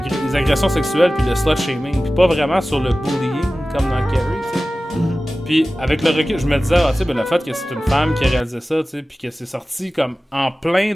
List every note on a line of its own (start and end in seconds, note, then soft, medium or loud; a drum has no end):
0.00 0.48 F#3 medium
0.00 0.11 C4 medium
0.00 0.48 D4 medium
0.00 0.11 E4 soft
0.00 0.12 A4 medium
0.09 0.38 G3 medium
0.09 0.38 A3 medium
0.09 0.38 C4 medium
0.09 0.39 E4 medium
0.09 0.37 A4 medium
0.09 0.39 A4 medium
0.09 snare loud
0.09 closed hi-hat medium
0.33 0.45 A#1 medium
0.33 2.20 G4 medium
0.46 0.78 A1 medium
0.46 1.66 G3 medium
0.46 1.67 A3 medium
0.46 1.67 C4 medium
0.46 1.68 E4 medium
0.46 0.56 G#4 medium
0.46 kick loud
0.46 closed hi-hat medium
0.56 1.72 A4 medium
0.83 closed hi-hat medium
1.19 1.52 A1 medium
1.19 kick medium
1.19 snare soft
1.19 closed hi-hat medium
1.56 snare loud
1.56 closed hi-hat medium
1.81 muted upright bass stroke soft
1.93 2.26 A1 medium
1.93 3.00 G3 medium
1.93 3.00 A3 medium
1.93 3.01 C4 medium
1.93 3.01 E4 medium
1.93 kick medium
1.93 closed hi-hat medium
1.97 3.01 A4 medium
2.31 2.64 G1 medium
2.31 closed hi-hat medium
2.68 2.89 A1 medium
2.68 3.09 G4 medium
2.68 closed hi-hat medium
2.91 kick medium
3.05 3.34 A4 medium
3.05 snare loud
3.05 closed hi-hat medium
3.32 3.53 F4 medium
3.42 3.75 F1 medium
3.42 kick medium
3.42 closed hi-hat medium
3.52 3.58 D#4 medium
3.57 3.83 E4 medium
3.79 4.31 G1 loud
3.79 6.73 C3 medium
3.79 6.73 G3 medium
3.79 6.73 A#3 medium
3.79 6.73 F4 medium
3.79 4.07 G4 medium
3.79 kick loud
3.79 closed hi-hat medium
4.06 5.16 A#4 loud
4.15 kick medium
4.15 snare soft
4.15 closed hi-hat medium
4.40 muted upright bass stroke soft
4.40 snare soft
4.53 snare loud
4.53 closed hi-hat medium
4.90 5.42 A1 medium
4.90 5.45 F3 medium
4.90 5.46 A#3 medium
4.90 5.46 C4 medium
4.90 5.47 D4 medium
4.90 5.47 A4 medium
4.90 closed hi-hat medium
5.27 closed hi-hat medium
5.64 5.85 G1 medium
5.64 closed hi-hat medium
5.88 6.00 G2 medium
5.88 kick medium
6.01 6.30 F3 medium
6.01 6.30 A#3 medium
6.01 6.31 C4 medium
6.01 6.31 D4 medium
6.01 6.32 A#4 medium
6.01 snare medium
6.01 closed hi-hat medium
6.25 6.37 G1 medium
6.38 6.71 G1 medium
6.38 closed hi-hat medium
6.76 7.03 A1 loud
6.76 8.40 C#3 medium
6.76 8.40 A3 medium
6.76 8.40 B3 medium
6.76 8.40 G4 medium
6.76 kick loud
6.76 snare loud
6.76 crash medium
7.15 7.31 B4 medium
7.52 7.78 C#5 medium
7.77 8.03 A4 medium
7.87 8.14 A1 loud
7.87 kick loud
7.87 snare loud
8.01 8.27 B4 medium
8.24 8.40 A1 medium
8.24 8.40 C#5 loud
8.24 kick loud
8.24 snare loud
8.24 crash medium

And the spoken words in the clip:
les agressions sexuelles puis le slut shaming, puis pas vraiment sur le bullying comme dans Carrie, tu sais. Mhm. Puis avec le recul, je me disais, ah, tu sais, ben, le fait que c'est une femme qui a réalisé ça, tu sais, puis que c'est sorti comme en plein